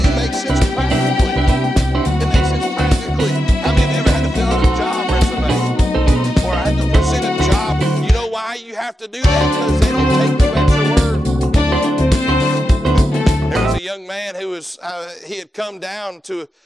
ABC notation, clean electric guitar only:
X:1
M:4/4
L:1/16
Q:"Swing 16ths" 1/4=104
K:Dmix
V:1 name="Clean electric guitar"
[DEB] z2 [DEB] z2 [DEB] z2 [DEB] [DEB] z2 [DEc] z2 | [CFB] z2 [CFB] z2 [CFB] z2 [CFB] [CFB] z [CFB] z2 [^DAc] | [^DAc] z2 [DAc] z2 [DAc] z2 [DAc] [DAc] z2 [DA^d] z2 | [EFc] z2 [EFc] z2 [EFc] z8 z |
z [DFc] [DFc] z2 [DFc] [DFc] z2 [DFc] z6 | z [DFc] [DFc] z2 [DFc] [DFd] z2 [DFc] z4 [Gce] z |]